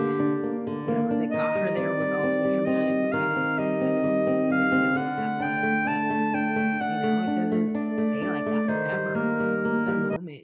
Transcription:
Already playing: nylon-string guitar D3 A#3, clarinet G4
0.19 nylon-string guitar D4
0.43 nylon-string guitar A#3
0.67 nylon-string guitar D3
0.88 nylon-string guitar A#3
1.11 nylon-string guitar D4
1.31 nylon-string guitar D#3, clarinet D#5
1.55 nylon-string guitar G3
1.75 nylon-string guitar C4, clarinet D5
2.00 nylon-string guitar G3
2.23 nylon-string guitar C4
2.45 nylon-string guitar G3
2.65 nylon-string guitar C4, clarinet D#5
2.90 nylon-string guitar G3
3.12 nylon-string guitar D#3, clarinet F5
3.36 nylon-string guitar C4
3.58 nylon-string guitar G3, clarinet D#5
3.81 nylon-string guitar C4
4.04 nylon-string guitar G3
4.27 nylon-string guitar C4
4.50 nylon-string guitar G3, clarinet F5
4.72 nylon-string guitar C4
4.95 nylon-string guitar D3, clarinet F#5
5.17 nylon-string guitar A3
5.40 nylon-string guitar D4, clarinet G5
5.63 nylon-string guitar A3
5.86 nylon-string guitar D4, clarinet A5
6.10 nylon-string guitar A3
6.34 nylon-string guitar D4, clarinet G5
6.56 nylon-string guitar A3
6.80 nylon-string guitar D4, clarinet F#5
7.03 nylon-string guitar A3
7.27 nylon-string guitar D4
7.52 nylon-string guitar A3
7.74 nylon-string guitar D4, clarinet D5
7.98 nylon-string guitar A3
8.22 nylon-string guitar D4
8.46 nylon-string guitar A3
8.68 nylon-string guitar D#3, clarinet C5
8.92 nylon-string guitar G3
9.15 nylon-string guitar A#3, clarinet A#4
9.40 nylon-string guitar G3
9.65 nylon-string guitar A#3
9.88 nylon-string guitar G3
10.10 nylon-string guitar A#3, clarinet D#5

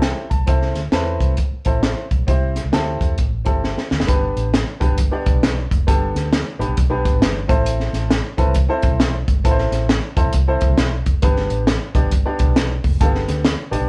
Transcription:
Already playing: fingered electric bass C2, grand piano C4 E4 G4 A4
0.02 grand piano G5, snare, closed hi-hat
0.30 fingered electric bass B1, grand piano A5, kick, closed hi-hat
0.38 fingered electric bass B1
0.47 fingered electric bass C2, grand piano C4 E4 A4 C5, kick, closed hi-hat
0.62 snare
0.75 fingered electric bass D2, snare, closed hi-hat
0.92 fingered electric bass E2, grand piano C4 E4 A4 B4, snare, closed hi-hat
1.20 fingered electric bass C2, kick, closed hi-hat
1.37 kick, closed hi-hat
1.51 muted fingered electric bass stroke
1.65 fingered electric bass A1, grand piano C4 E4 A4 C5, kick, closed hi-hat
1.83 snare, closed hi-hat
2.11 fingered electric bass B1, kick, closed hi-hat
2.19 fingered electric bass B1
2.27 fingered electric bass C2, grand piano C4 E4 G4 C5, kick, closed hi-hat
2.55 snare, closed hi-hat
2.64 fingered electric bass C2
2.72 fingered electric bass D2, grand piano C4 E4 G4 A4, snare, closed hi-hat
3.01 fingered electric bass E2, kick, closed hi-hat
3.18 fingered electric bass A1, kick, closed hi-hat
3.45 fingered electric bass G1, grand piano C4 E4 G4 A4, kick, closed hi-hat
3.64 snare
3.78 snare
3.91 fingered electric bass D2, snare
4.00 fingered electric bass F1, snare
4.07 fingered electric bass G1, grand piano B3 D4 G4 B4, kick, closed hi-hat
4.36 fingered electric bass A1, closed hi-hat
4.54 snare, closed hi-hat
4.80 fingered electric bass B1, grand piano B3 D4 G4 B4, kick, closed hi-hat
4.90 fingered electric bass G1
4.98 kick, closed hi-hat
5.11 grand piano B3 D4 G4 D5
5.26 fingered electric bass A1, kick, closed hi-hat
5.34 fingered electric bass B1
5.43 snare, closed hi-hat
5.71 fingered electric bass F1, kick, closed hi-hat
5.87 fingered electric bass G1, grand piano B3 D4 G4 A4, kick, closed hi-hat
6.15 fingered electric bass D2, snare, closed hi-hat
6.33 snare, closed hi-hat
6.59 fingered electric bass A1, grand piano B3 D4 G4 B4, closed hi-hat
6.68 fingered electric bass B1
6.77 fingered electric bass B1, kick, closed hi-hat
6.90 grand piano B3 D4 G4 B4
7.05 kick, closed hi-hat
7.12 fingered electric bass A1
7.20 fingered electric bass G1, snare, closed hi-hat
7.48 fingered electric bass A1, grand piano C4 E4 A4 C5, kick, closed hi-hat
7.66 closed hi-hat
7.80 snare
7.93 fingered electric bass A1, snare, closed hi-hat
8.10 snare, closed hi-hat
8.37 fingered electric bass B1, grand piano C4 E4 A4 B4, kick, closed hi-hat
8.47 fingered electric bass C2
8.54 kick, closed hi-hat
8.69 grand piano C4 E4 A4 C5
8.82 fingered electric bass A1, kick, closed hi-hat
8.92 fingered electric bass B1
9.00 snare, closed hi-hat
9.28 fingered electric bass G1, kick, closed hi-hat
9.44 fingered electric bass A1, grand piano C4 E4 A4 B4, kick, closed hi-hat
9.51 grand piano C5
9.58 snare
9.72 fingered electric bass A1, snare, closed hi-hat
9.89 snare, closed hi-hat
10.16 fingered electric bass E2, grand piano C4 E4 A4 C5, kick, closed hi-hat
10.25 fingered electric bass B1
10.33 fingered electric bass C2, kick, closed hi-hat
10.48 grand piano C4 E4 A4 C5
10.61 muted fingered electric bass stroke, kick, closed hi-hat
10.70 fingered electric bass C2
10.78 fingered electric bass B1, snare, closed hi-hat
11.06 fingered electric bass F1, kick, closed hi-hat
11.22 fingered electric bass G1, grand piano B3 D4 G4 B4, kick, closed hi-hat
11.36 snare
11.50 fingered electric bass A1, closed hi-hat
11.67 snare, closed hi-hat
11.95 fingered electric bass B1, grand piano B3 D4 G4 D5, kick, closed hi-hat
12.03 fingered electric bass G1
12.12 kick, closed hi-hat
12.25 grand piano B3 D4 G4 D5
12.39 fingered electric bass A1, kick, closed hi-hat
12.47 fingered electric bass B1
12.56 snare, closed hi-hat
12.84 fingered electric bass F1, kick, open hi-hat
13.00 fingered electric bass G1, grand piano A#3 D4 G4 A4, kick, closed hi-hat
13.05 grand piano B3
13.15 snare
13.28 fingered electric bass D2, snare, closed hi-hat
13.45 snare, closed hi-hat
13.71 fingered electric bass A1, grand piano B3 D4 G4 D5, closed hi-hat
13.80 fingered electric bass B1

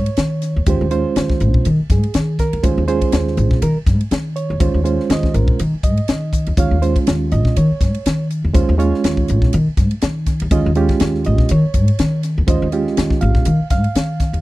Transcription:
Already playing: reed electric piano C#5
0.06 ride
0.17 upright bass D#3, snare, hi-hat pedal, ride
0.42 snare, hi-hat pedal, ride
0.56 upright bass D#2
0.66 upright bass D#2, reed electric piano G#3 C#4 F4 G4 C5, kick, hi-hat pedal, ride
0.81 upright bass D#2
0.91 reed electric piano G#3 C#4 F4 C5, hi-hat pedal, ride
1.16 upright bass D#2, snare, hi-hat pedal, ride
1.29 kick, snare
1.40 upright bass A#1, hi-hat pedal, ride
1.54 kick
1.65 upright bass D#3, hi-hat pedal, ride
1.80 muted upright bass stroke
1.90 upright bass G#2, reed electric piano G#4, kick, snare, hi-hat pedal, ride
2.03 ride
2.14 upright bass D#3, snare, hi-hat pedal, ride
2.39 reed electric piano A#4, kick, snare, hi-hat pedal, ride
2.53 upright bass D#2, ride
2.63 upright bass D#2, reed electric piano G#3 C#4 F4 G#4 C5, kick, hi-hat pedal, ride
2.78 upright bass D#2
2.88 reed electric piano G#3 C#4 F4 G#4 C5, hi-hat pedal, ride
3.02 kick, ride
3.12 upright bass D#2, snare, hi-hat pedal, ride
3.27 snare
3.37 upright bass A#1, hi-hat pedal, ride
3.51 kick, snare
3.62 upright bass D#3, reed electric piano A#4, hi-hat pedal, ride
3.75 muted upright bass stroke
3.86 upright bass G#2, kick, snare, hi-hat pedal, ride
4.01 ride
4.11 upright bass D#3, snare, hi-hat pedal, ride
4.36 reed electric piano C#5, hi-hat pedal, ride
4.50 upright bass D#2
4.60 upright bass D#2, reed electric piano G#3 C#4 F4 C5, kick, hi-hat pedal, ride
4.74 upright bass D#2
4.84 reed electric piano G#3 C#4 F4 C5, hi-hat pedal, ride
5.00 snare
5.10 upright bass D#2, reed electric piano D#5, snare, hi-hat pedal, ride
5.23 kick, snare
5.34 upright bass A#1, reed electric piano A#4, hi-hat pedal, ride
5.48 kick
5.59 upright bass D#3, hi-hat pedal, ride
5.73 muted upright bass stroke
5.83 upright bass G#2, reed electric piano D#5, kick, hi-hat pedal, ride
5.97 ride
6.08 upright bass D#3, snare, hi-hat pedal, ride
6.33 kick, hi-hat pedal, ride
6.47 upright bass D#2, ride
6.57 upright bass D#2, reed electric piano G#3 C#4 F4 C#5 F5, kick, hi-hat pedal, ride
6.71 upright bass D#2
6.82 reed electric piano G#3 C#4 F4 C5, hi-hat pedal, ride
6.96 kick, ride
7.07 upright bass D#2, snare, hi-hat pedal, ride
7.31 upright bass A#1, reed electric piano D#5, hi-hat pedal, ride
7.45 kick, snare
7.56 upright bass D#3, reed electric piano C#5, hi-hat pedal, ride
7.71 muted upright bass stroke
7.81 upright bass G#2, kick, snare, hi-hat pedal, ride
7.95 ride
8.06 upright bass D#3, snare, hi-hat pedal, ride
8.31 hi-hat pedal, ride
8.45 upright bass D#2
8.54 upright bass D#2, reed electric piano G#3 C#4 F4 C5, kick, hi-hat pedal, ride
8.69 upright bass D#2
8.78 reed electric piano G#3 C#4 F4 C#5, hi-hat pedal, ride
8.94 snare
9.04 upright bass D#2, snare, hi-hat pedal, ride
9.17 kick
9.28 upright bass A#1, hi-hat pedal, ride
9.42 kick, snare
9.53 upright bass D#3, hi-hat pedal, ride
9.68 muted upright bass stroke
9.77 upright bass G#2, kick, snare, hi-hat pedal, ride
9.91 ride
10.02 upright bass D#3, snare, hi-hat pedal, ride
10.26 kick, snare, hi-hat pedal, ride
10.40 upright bass D#2, ride
10.51 upright bass D#2, reed electric piano G#3 C#4 F4 D#5, kick, hi-hat pedal, ride
10.66 upright bass D#2
10.75 reed electric piano G#3 C#4 F4 G4, hi-hat pedal, ride
10.89 kick, snare, ride
11.00 upright bass D#2, snare, hi-hat pedal, ride
11.15 snare
11.24 upright bass A#1, reed electric piano D#5, hi-hat pedal, ride
11.38 kick, snare
11.49 upright bass D#3, reed electric piano C#5, hi-hat pedal, ride
11.65 muted upright bass stroke
11.74 upright bass G#2, kick, hi-hat pedal, ride
11.88 ride
11.99 upright bass D#3, snare, hi-hat pedal, ride
12.23 snare, hi-hat pedal, ride
12.38 upright bass D#2
12.47 upright bass D#2, reed electric piano G#3 C#4 F4 C5 D#5, kick, hi-hat pedal, ride
12.62 upright bass D#2
12.72 reed electric piano G#3 C#4 F4 G4, hi-hat pedal, ride
12.87 snare
12.97 upright bass D#2, snare, hi-hat pedal, ride
13.10 kick, snare
13.21 upright bass A#1, reed electric piano F5, hi-hat pedal, ride
13.35 kick, snare
13.45 upright bass D#3, hi-hat pedal, ride
13.60 muted upright bass stroke
13.70 upright bass G#2, reed electric piano F5, kick, snare, hi-hat pedal, ride
13.84 ride
13.95 upright bass D#3, snare, hi-hat pedal, ride
14.20 kick, snare, hi-hat pedal, ride
14.33 upright bass D#2, ride

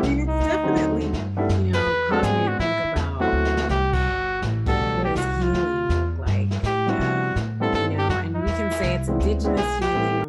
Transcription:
0.03 upright bass C2, kick, snare, hi-hat pedal
0.28 trumpet D#4
0.39 upright bass D2, brush sweep, kick, snare
0.63 grand piano D3 F#3 A3 C4 D#4
0.76 upright bass D#2, kick, snare, hi-hat pedal
1.00 snare
1.13 upright bass G2, brush sweep, kick, snare
1.37 grand piano G3 A3 B3 D4 E4
1.49 upright bass F#2, kick, snare, hi-hat pedal
1.73 trumpet B4, snare, ride
1.86 upright bass E2, brush sweep
2.11 grand piano G#3 B3 C4 D4 F#4, trumpet A4
2.22 upright bass G#2, trumpet G#4, kick, snare, hi-hat pedal
2.48 trumpet F#4
2.59 upright bass A2, trumpet E4, brush sweep, kick, snare
2.84 muted upright bass stroke
2.96 upright bass E2, kick, snare, hi-hat pedal
3.19 grand piano F#3 A3 B3 C4 E4, trumpet F#4
3.32 upright bass D2
3.45 snare
3.57 snare
3.69 upright bass C2, trumpet G4, snare, hi-hat pedal
3.93 trumpet F#4, kick, crash
4.05 upright bass G1, brush sweep
4.42 upright bass A1, kick, snare, hi-hat pedal
4.66 grand piano G3 A3 B3 D4 F#4, trumpet A4, kick, crash
4.79 upright bass B1, brush sweep
5.04 trumpet G4
5.15 upright bass C2, trumpet F#4, kick, snare, hi-hat pedal
5.40 trumpet F4, snare
5.53 upright bass D2, brush sweep, kick, snare
5.89 upright bass E2, kick, snare, hi-hat pedal
6.26 upright bass G2, brush sweep, kick, snare
6.51 snare
6.63 upright bass A2, trumpet G4, kick, snare, hi-hat pedal
6.87 grand piano G3 B3 C4 D4 E4, trumpet F#4, snare
6.99 upright bass C3, brush sweep, kick, snare
7.36 upright bass A2, kick, snare, hi-hat pedal
7.60 grand piano G3 B3 C4 D4 E4, trumpet A4
7.73 upright bass G2, trumpet A4, brush sweep, kick, snare
7.99 trumpet G4
8.09 upright bass F#2, trumpet F#4, kick, snare, hi-hat pedal
8.35 trumpet E4
8.46 upright bass E2, brush sweep, kick, snare
8.70 snare
8.83 upright bass C2, kick, snare, hi-hat pedal
9.08 grand piano G#3 B3 C4 D4 E4
9.20 upright bass D2, brush sweep, kick, snare
9.44 grand piano G#3 B3 C4 D4 E4
9.56 upright bass B1, trumpet G#4, kick, snare, hi-hat pedal
9.81 trumpet G4, snare, ride
9.93 upright bass A1, grand piano G3 A3 B3 C4 E4, brush sweep

